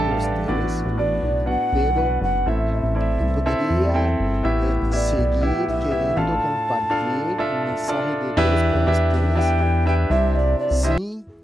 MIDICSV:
0, 0, Header, 1, 4, 480
1, 0, Start_track
1, 0, Tempo, 491803
1, 486, Time_signature, 4, 2, 24, 8
1, 10715, End_track
2, 0, Start_track
2, 0, Title_t, "Ocarina"
2, 0, Program_c, 0, 79
2, 961, Note_on_c, 0, 74, 77
2, 1411, Note_off_c, 0, 74, 0
2, 1462, Note_on_c, 0, 78, 93
2, 2137, Note_off_c, 0, 78, 0
2, 2176, Note_on_c, 0, 78, 84
2, 2425, Note_on_c, 0, 76, 82
2, 2439, Note_off_c, 0, 78, 0
2, 2653, Note_off_c, 0, 76, 0
2, 2659, Note_on_c, 0, 76, 83
2, 3576, Note_off_c, 0, 76, 0
2, 4827, Note_on_c, 0, 74, 76
2, 5313, Note_on_c, 0, 79, 90
2, 5328, Note_off_c, 0, 74, 0
2, 5541, Note_off_c, 0, 79, 0
2, 5546, Note_on_c, 0, 76, 101
2, 6019, Note_on_c, 0, 81, 102
2, 6033, Note_off_c, 0, 76, 0
2, 7696, Note_off_c, 0, 81, 0
2, 8913, Note_on_c, 0, 76, 91
2, 9161, Note_on_c, 0, 79, 106
2, 9175, Note_off_c, 0, 76, 0
2, 9625, Note_off_c, 0, 79, 0
2, 9640, Note_on_c, 0, 79, 106
2, 9698, Note_off_c, 0, 79, 0
2, 9863, Note_on_c, 0, 76, 94
2, 10104, Note_on_c, 0, 74, 92
2, 10119, Note_off_c, 0, 76, 0
2, 10326, Note_off_c, 0, 74, 0
2, 10332, Note_on_c, 0, 74, 94
2, 10553, Note_off_c, 0, 74, 0
2, 10578, Note_on_c, 0, 76, 96
2, 10715, Note_off_c, 0, 76, 0
2, 10715, End_track
3, 0, Start_track
3, 0, Title_t, "Grand piano"
3, 0, Program_c, 1, 0
3, 0, Control_c, 1, 64, 127
3, 0, Note_on_c, 1, 43, 85
3, 0, Note_on_c, 1, 62, 71
3, 0, Note_on_c, 1, 67, 67
3, 0, Note_on_c, 1, 69, 80
3, 0, Note_on_c, 1, 79, 72
3, 0, Note_on_c, 1, 81, 77
3, 3, Note_on_c, 1, 76, 55
3, 108, Note_on_c, 1, 77, 59
3, 111, Note_off_c, 1, 81, 0
3, 198, Note_off_c, 1, 43, 0
3, 226, Note_off_c, 1, 79, 0
3, 232, Note_on_c, 1, 74, 65
3, 233, Note_off_c, 1, 76, 0
3, 237, Note_on_c, 1, 71, 50
3, 451, Note_off_c, 1, 77, 0
3, 463, Note_off_c, 1, 74, 0
3, 468, Note_on_c, 1, 59, 73
3, 469, Note_off_c, 1, 62, 0
3, 469, Note_on_c, 1, 62, 71
3, 476, Note_on_c, 1, 66, 63
3, 477, Note_on_c, 1, 45, 65
3, 478, Note_on_c, 1, 74, 86
3, 497, Control_c, 1, 64, 0
3, 503, Note_off_c, 1, 69, 0
3, 505, Note_off_c, 1, 67, 0
3, 661, Control_c, 1, 64, 127
3, 698, Note_off_c, 1, 71, 0
3, 824, Note_off_c, 1, 59, 0
3, 825, Note_off_c, 1, 62, 0
3, 828, Note_off_c, 1, 66, 0
3, 829, Note_off_c, 1, 74, 0
3, 950, Note_on_c, 1, 59, 60
3, 955, Note_on_c, 1, 62, 60
3, 961, Note_on_c, 1, 66, 58
3, 968, Note_on_c, 1, 74, 67
3, 1163, Note_off_c, 1, 45, 0
3, 1306, Note_off_c, 1, 59, 0
3, 1308, Note_off_c, 1, 62, 0
3, 1311, Note_off_c, 1, 66, 0
3, 1314, Note_off_c, 1, 74, 0
3, 1426, Note_on_c, 1, 59, 65
3, 1427, Note_on_c, 1, 62, 65
3, 1433, Note_on_c, 1, 66, 62
3, 1436, Note_on_c, 1, 78, 67
3, 1784, Note_off_c, 1, 59, 0
3, 1784, Note_off_c, 1, 62, 0
3, 1787, Note_off_c, 1, 66, 0
3, 1789, Note_off_c, 1, 78, 0
3, 1912, Note_on_c, 1, 62, 59
3, 1914, Note_on_c, 1, 59, 67
3, 1919, Note_on_c, 1, 66, 58
3, 1925, Note_on_c, 1, 71, 68
3, 2267, Note_off_c, 1, 62, 0
3, 2268, Note_off_c, 1, 59, 0
3, 2271, Note_off_c, 1, 66, 0
3, 2274, Note_off_c, 1, 71, 0
3, 2400, Note_on_c, 1, 60, 62
3, 2407, Note_on_c, 1, 64, 58
3, 2407, Note_on_c, 1, 69, 64
3, 2408, Note_on_c, 1, 45, 55
3, 2417, Note_on_c, 1, 76, 73
3, 2419, Control_c, 1, 64, 0
3, 2578, Control_c, 1, 64, 127
3, 2752, Note_off_c, 1, 60, 0
3, 2755, Note_off_c, 1, 64, 0
3, 2755, Note_off_c, 1, 69, 0
3, 2760, Note_off_c, 1, 76, 0
3, 2875, Note_on_c, 1, 60, 60
3, 2878, Note_on_c, 1, 64, 61
3, 2888, Note_on_c, 1, 69, 59
3, 2888, Note_on_c, 1, 74, 58
3, 2944, Note_on_c, 1, 76, 69
3, 2946, Note_off_c, 1, 74, 0
3, 3091, Note_off_c, 1, 45, 0
3, 3229, Note_off_c, 1, 60, 0
3, 3231, Note_off_c, 1, 64, 0
3, 3236, Note_off_c, 1, 69, 0
3, 3264, Note_off_c, 1, 76, 0
3, 3374, Note_on_c, 1, 64, 78
3, 3375, Note_on_c, 1, 60, 89
3, 3377, Note_on_c, 1, 69, 77
3, 3384, Note_on_c, 1, 76, 93
3, 3720, Note_off_c, 1, 60, 0
3, 3720, Note_off_c, 1, 64, 0
3, 3721, Note_off_c, 1, 69, 0
3, 3725, Note_off_c, 1, 76, 0
3, 3845, Note_on_c, 1, 60, 81
3, 3853, Note_on_c, 1, 64, 75
3, 3854, Note_on_c, 1, 69, 71
3, 3862, Note_on_c, 1, 79, 85
3, 4195, Note_off_c, 1, 60, 0
3, 4199, Note_off_c, 1, 64, 0
3, 4200, Note_off_c, 1, 69, 0
3, 4204, Note_off_c, 1, 79, 0
3, 4326, Note_on_c, 1, 59, 80
3, 4329, Note_on_c, 1, 64, 73
3, 4336, Note_on_c, 1, 45, 74
3, 4341, Note_on_c, 1, 67, 73
3, 4342, Note_on_c, 1, 76, 90
3, 4346, Control_c, 1, 64, 0
3, 4526, Control_c, 1, 64, 127
3, 4676, Note_off_c, 1, 59, 0
3, 4678, Note_off_c, 1, 64, 0
3, 4683, Note_off_c, 1, 67, 0
3, 4684, Note_off_c, 1, 76, 0
3, 4799, Note_on_c, 1, 59, 60
3, 4804, Note_on_c, 1, 64, 63
3, 4812, Note_on_c, 1, 67, 60
3, 4816, Note_on_c, 1, 76, 76
3, 5016, Note_off_c, 1, 45, 0
3, 5153, Note_off_c, 1, 59, 0
3, 5155, Note_off_c, 1, 64, 0
3, 5159, Note_off_c, 1, 67, 0
3, 5161, Note_off_c, 1, 76, 0
3, 5284, Note_on_c, 1, 59, 74
3, 5292, Note_on_c, 1, 64, 69
3, 5297, Note_on_c, 1, 67, 64
3, 5298, Note_on_c, 1, 76, 79
3, 5635, Note_off_c, 1, 59, 0
3, 5640, Note_off_c, 1, 64, 0
3, 5642, Note_off_c, 1, 67, 0
3, 5642, Note_off_c, 1, 76, 0
3, 5765, Note_on_c, 1, 59, 67
3, 5771, Note_on_c, 1, 64, 62
3, 5772, Note_on_c, 1, 67, 62
3, 5775, Note_on_c, 1, 76, 75
3, 6009, Note_off_c, 1, 59, 0
3, 6012, Note_off_c, 1, 64, 0
3, 6013, Note_off_c, 1, 67, 0
3, 6014, Note_off_c, 1, 76, 0
3, 6016, Note_on_c, 1, 62, 63
3, 6017, Note_on_c, 1, 65, 66
3, 6022, Note_on_c, 1, 45, 55
3, 6023, Note_on_c, 1, 69, 67
3, 6026, Control_c, 1, 64, 0
3, 6026, Note_on_c, 1, 77, 73
3, 6220, Control_c, 1, 64, 127
3, 6591, Note_off_c, 1, 62, 0
3, 6591, Note_off_c, 1, 65, 0
3, 6594, Note_off_c, 1, 69, 0
3, 6596, Note_off_c, 1, 77, 0
3, 6698, Note_off_c, 1, 45, 0
3, 6733, Note_on_c, 1, 62, 81
3, 6738, Note_on_c, 1, 65, 70
3, 6741, Note_on_c, 1, 69, 76
3, 6744, Note_on_c, 1, 77, 88
3, 7080, Note_off_c, 1, 62, 0
3, 7082, Note_off_c, 1, 65, 0
3, 7084, Note_off_c, 1, 69, 0
3, 7085, Note_off_c, 1, 77, 0
3, 7206, Note_on_c, 1, 62, 88
3, 7211, Note_on_c, 1, 65, 77
3, 7215, Note_on_c, 1, 69, 77
3, 7222, Note_on_c, 1, 76, 95
3, 7556, Note_off_c, 1, 62, 0
3, 7559, Note_off_c, 1, 65, 0
3, 7561, Note_off_c, 1, 69, 0
3, 7564, Note_off_c, 1, 76, 0
3, 7692, Note_on_c, 1, 62, 81
3, 7696, Note_on_c, 1, 65, 79
3, 7698, Note_on_c, 1, 69, 78
3, 7704, Note_on_c, 1, 74, 91
3, 8039, Note_off_c, 1, 62, 0
3, 8041, Note_off_c, 1, 65, 0
3, 8042, Note_off_c, 1, 69, 0
3, 8045, Note_off_c, 1, 74, 0
3, 8169, Note_on_c, 1, 62, 117
3, 8173, Note_on_c, 1, 64, 109
3, 8173, Note_on_c, 1, 67, 109
3, 8174, Note_on_c, 1, 52, 75
3, 8177, Note_on_c, 1, 71, 109
3, 8180, Note_on_c, 1, 76, 125
3, 8184, Control_c, 1, 64, 0
3, 8348, Control_c, 1, 64, 127
3, 8517, Note_off_c, 1, 62, 0
3, 8519, Note_off_c, 1, 64, 0
3, 8519, Note_off_c, 1, 67, 0
3, 8521, Note_off_c, 1, 71, 0
3, 8522, Note_off_c, 1, 76, 0
3, 8656, Note_on_c, 1, 62, 95
3, 8659, Note_on_c, 1, 64, 77
3, 8664, Note_on_c, 1, 67, 87
3, 8666, Note_on_c, 1, 71, 77
3, 8667, Note_on_c, 1, 76, 99
3, 8853, Note_off_c, 1, 52, 0
3, 9000, Note_off_c, 1, 62, 0
3, 9001, Note_off_c, 1, 64, 0
3, 9004, Note_off_c, 1, 67, 0
3, 9005, Note_off_c, 1, 71, 0
3, 9005, Note_off_c, 1, 76, 0
3, 9130, Note_on_c, 1, 62, 80
3, 9137, Note_on_c, 1, 64, 66
3, 9140, Note_on_c, 1, 71, 75
3, 9143, Note_on_c, 1, 67, 74
3, 9146, Note_on_c, 1, 76, 79
3, 9303, Note_off_c, 1, 62, 0
3, 9307, Note_off_c, 1, 64, 0
3, 9308, Note_off_c, 1, 71, 0
3, 9310, Note_off_c, 1, 67, 0
3, 9311, Note_off_c, 1, 76, 0
3, 9373, Note_on_c, 1, 62, 68
3, 9376, Note_on_c, 1, 64, 59
3, 9380, Note_on_c, 1, 67, 57
3, 9386, Note_on_c, 1, 71, 53
3, 9388, Note_on_c, 1, 76, 69
3, 9545, Note_off_c, 1, 62, 0
3, 9546, Note_off_c, 1, 64, 0
3, 9548, Note_off_c, 1, 67, 0
3, 9551, Note_off_c, 1, 71, 0
3, 9552, Note_off_c, 1, 76, 0
3, 9619, Note_on_c, 1, 62, 76
3, 9620, Note_on_c, 1, 64, 71
3, 9623, Note_on_c, 1, 67, 73
3, 9625, Note_on_c, 1, 71, 71
3, 9631, Note_on_c, 1, 76, 90
3, 9842, Note_off_c, 1, 62, 0
3, 9847, Note_off_c, 1, 64, 0
3, 9852, Note_off_c, 1, 76, 0
3, 9853, Note_off_c, 1, 67, 0
3, 9856, Note_on_c, 1, 62, 71
3, 9857, Note_off_c, 1, 71, 0
3, 9861, Note_on_c, 1, 64, 69
3, 9862, Note_on_c, 1, 48, 58
3, 9863, Control_c, 1, 64, 0
3, 9865, Note_on_c, 1, 72, 64
3, 9867, Note_on_c, 1, 76, 86
3, 9868, Note_on_c, 1, 67, 69
3, 10013, Control_c, 1, 64, 127
3, 10428, Note_off_c, 1, 62, 0
3, 10430, Note_off_c, 1, 64, 0
3, 10432, Note_off_c, 1, 72, 0
3, 10433, Note_off_c, 1, 67, 0
3, 10433, Note_off_c, 1, 76, 0
3, 10535, Note_off_c, 1, 48, 0
3, 10572, Note_on_c, 1, 62, 72
3, 10578, Note_on_c, 1, 64, 72
3, 10583, Note_on_c, 1, 72, 68
3, 10584, Note_on_c, 1, 67, 71
3, 10585, Note_on_c, 1, 75, 66
3, 10634, Note_off_c, 1, 75, 0
3, 10643, Note_on_c, 1, 76, 83
3, 10715, Note_off_c, 1, 62, 0
3, 10715, Note_off_c, 1, 64, 0
3, 10715, Note_off_c, 1, 67, 0
3, 10715, Note_off_c, 1, 72, 0
3, 10715, Note_off_c, 1, 76, 0
3, 10715, End_track
4, 0, Start_track
4, 0, Title_t, "Analog synth bass"
4, 0, Program_c, 2, 38
4, 0, Note_on_c, 2, 33, 89
4, 453, Note_off_c, 2, 33, 0
4, 479, Note_on_c, 2, 33, 93
4, 817, Note_off_c, 2, 33, 0
4, 833, Note_on_c, 2, 33, 99
4, 1175, Note_off_c, 2, 33, 0
4, 1195, Note_on_c, 2, 35, 92
4, 1536, Note_off_c, 2, 35, 0
4, 1684, Note_on_c, 2, 35, 80
4, 2133, Note_off_c, 2, 35, 0
4, 2161, Note_on_c, 2, 30, 94
4, 2388, Note_off_c, 2, 30, 0
4, 2406, Note_on_c, 2, 33, 100
4, 2743, Note_off_c, 2, 33, 0
4, 2767, Note_on_c, 2, 33, 92
4, 3103, Note_off_c, 2, 33, 0
4, 3127, Note_on_c, 2, 36, 82
4, 3464, Note_off_c, 2, 36, 0
4, 3614, Note_on_c, 2, 40, 75
4, 4060, Note_off_c, 2, 40, 0
4, 4097, Note_on_c, 2, 31, 90
4, 4318, Note_off_c, 2, 31, 0
4, 4342, Note_on_c, 2, 33, 114
4, 4672, Note_off_c, 2, 33, 0
4, 4702, Note_on_c, 2, 33, 88
4, 5033, Note_off_c, 2, 33, 0
4, 5063, Note_on_c, 2, 35, 94
4, 5393, Note_off_c, 2, 35, 0
4, 5545, Note_on_c, 2, 35, 83
4, 5986, Note_off_c, 2, 35, 0
4, 6021, Note_on_c, 2, 33, 99
4, 6241, Note_off_c, 2, 33, 0
4, 8170, Note_on_c, 2, 40, 118
4, 8506, Note_off_c, 2, 40, 0
4, 8537, Note_on_c, 2, 40, 93
4, 8646, Note_off_c, 2, 40, 0
4, 8660, Note_on_c, 2, 40, 97
4, 9815, Note_off_c, 2, 40, 0
4, 9859, Note_on_c, 2, 36, 112
4, 10300, Note_off_c, 2, 36, 0
4, 10452, Note_on_c, 2, 36, 99
4, 10715, Note_off_c, 2, 36, 0
4, 10715, End_track
0, 0, End_of_file